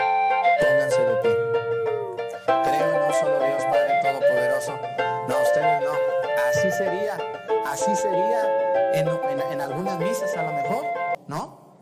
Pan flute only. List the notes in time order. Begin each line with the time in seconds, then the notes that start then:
Already playing: G5
0.43 F5
0.57 D5
0.91 C5
1.23 A#4
2.79 D5
3.11 E5
3.25 C5
3.41 E5
3.72 D5
3.88 F5
4.04 F5
4.21 D5
5.32 D5
5.62 F5
5.80 C5
5.95 C5
6.27 D5
7.50 A4
7.78 C5
8.10 C#5
9.05 C5
10.02 C5
10.20 D5
10.35 F5
10.82 F5
10.98 F5